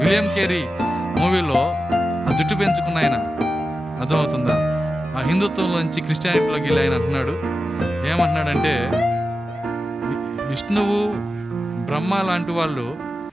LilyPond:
<<
  \new Staff \with { instrumentName = "Nylon-string guitar" } { \time 6/8 \key bes \major \tempo 4. = 54 d''8 c''8 a''8 g''8 f''8 f''8 | g''8 f''8 f''8 g''4 d''8 | ees''2~ ees''8 a'8 | bes'4. c''8 f''8 g''8 |
f''2 r4 | r2. | }
  \new Staff \with { instrumentName = "Grand piano" } { \time 6/8 \key bes \major << { r2. | r2. | r2. | r2. |
r2 d''16 f''16 g''8 | r2. | } \\ { f,4 <bes d' f'>8 f,4 <a c' f'>8 | ees,4 <bes ees' g'>8 <bes ees' g'>4 <bes ees' g'>8 | ees,4 <bes c' ees'>8 <bes c' ees'>4 <bes c' ees'>8 | f,4 <bes d' f'>8 f,4 <a f' g'>8 |
bes,4 <bes d' f'>8 <bes d' f'>4 <bes d' f'>8 | bes,8 f8 a8 d'8 f'8 d'8 | } >> }
>>